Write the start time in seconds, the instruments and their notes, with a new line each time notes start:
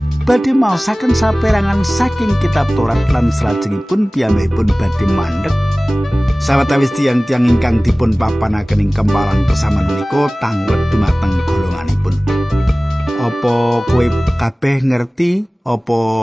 Already playing: fingered electric bass D2
0.11 closed hi-hat
0.29 clean electric guitar D4 G4 B4, closed hi-hat
0.52 clean electric guitar D4 G4 B4
0.69 harmonica D4 E4 G4, closed hi-hat
0.93 harmonica A4, closed hi-hat
1.08 fingered electric bass E1, clean electric guitar E4 G4 B4, closed hi-hat
1.31 clean electric guitar E4 G4 B4, harmonica G4
1.48 fingered electric bass E1, kick, cross-stick, closed hi-hat
1.73 harmonica B4, closed hi-hat
1.89 clean electric guitar E4 G4 B4, closed hi-hat
2.12 harmonica B4, closed hi-hat
2.29 fingered electric bass G1, harmonica D5, closed hi-hat
2.52 harmonica D5, closed hi-hat
2.69 clean electric guitar D4 G4 B4, closed hi-hat
2.91 fingered electric bass B1, clean electric guitar D4 G4 B4, harmonica A4 C5 E5, closed hi-hat
3.09 fingered electric bass D2, kick, cross-stick, closed hi-hat
3.31 closed hi-hat
3.48 clean electric guitar D4 G4 B4, closed hi-hat
3.71 clean electric guitar D4 G4 B4
3.89 closed hi-hat
4.13 closed hi-hat
4.28 fingered electric bass E1, clean electric guitar E4 G4 B4, closed hi-hat
4.51 clean electric guitar E4 G4 B4
4.68 fingered electric bass E1, harmonica B4, kick, cross-stick, closed hi-hat
4.92 closed hi-hat
4.97 harmonica D5
5.08 clean electric guitar E4 G4 B4, closed hi-hat
5.24 harmonica E5
5.32 closed hi-hat
5.48 fingered electric bass G1, harmonica D5, closed hi-hat
5.72 closed hi-hat
5.77 harmonica E5
5.88 clean electric guitar D4 G4 B4, closed hi-hat
6.05 harmonica D5
6.12 fingered electric bass B1, clean electric guitar D4 G4 B4
6.28 fingered electric bass D2, kick, cross-stick, closed hi-hat
6.51 closed hi-hat
6.68 clean electric guitar D4 G4 B4, closed hi-hat
6.91 clean electric guitar D4 G4 B4
7.08 closed hi-hat
7.32 closed hi-hat
7.48 fingered electric bass E1, clean electric guitar E4 G4 B4, closed hi-hat
7.71 clean electric guitar E4 G4 B4
7.88 fingered electric bass E1, kick, cross-stick, closed hi-hat
8.12 closed hi-hat
8.28 clean electric guitar E4 G4 B4, closed hi-hat
8.69 fingered electric bass G1, closed hi-hat
8.92 closed hi-hat
9.08 clean electric guitar D4 G4 B4, harmonica D5, closed hi-hat
9.31 fingered electric bass B1, clean electric guitar D4 G4 B4, closed hi-hat
9.48 fingered electric bass D2, harmonica E5, kick, cross-stick, closed hi-hat
9.71 closed hi-hat
9.76 harmonica E5
9.88 clean electric guitar D4 G4 B4, closed hi-hat
10.03 harmonica G5
10.11 clean electric guitar D4 G4 B4, closed hi-hat
10.28 harmonica E5, closed hi-hat
10.52 closed hi-hat
10.68 fingered electric bass E1, clean electric guitar E4 G4 B4, harmonica D5, closed hi-hat
10.91 clean electric guitar E4 G4 B4, closed hi-hat
11.07 fingered electric bass E1, harmonica B4, kick, cross-stick, closed hi-hat
11.32 closed hi-hat
11.47 clean electric guitar E4 G4 B4, closed hi-hat
11.71 closed hi-hat
11.88 fingered electric bass G1, closed hi-hat
12.11 closed hi-hat
12.27 clean electric guitar D4 G4 B4, harmonica A4 B4 D5, cross-stick, closed hi-hat
12.50 fingered electric bass B1, clean electric guitar D4 G4 B4, harmonica E5, closed hi-hat
12.68 fingered electric bass D2, kick, cross-stick, closed hi-hat
12.90 closed hi-hat
13.07 clean electric guitar D4 G4 B4, harmonica D5, closed hi-hat
13.30 clean electric guitar D4 G4 B4
13.48 harmonica B4, closed hi-hat
13.72 closed hi-hat
13.87 fingered electric bass E1, clean electric guitar E4 G4 B4, harmonica E5, closed hi-hat
14.10 clean electric guitar E4 G4 B4, closed hi-hat
14.27 fingered electric bass E1, kick, cross-stick, closed hi-hat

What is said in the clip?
badhe maosaken saperangan saking kitab Torat lan salajengipun piyambakipun badhe mandek. Sawetawis tiang-tiang ingkang dipun papanaken ing kempalan pesaman menika tanglet dumateng golonganipun. Apa kowe kabeh ngerti apa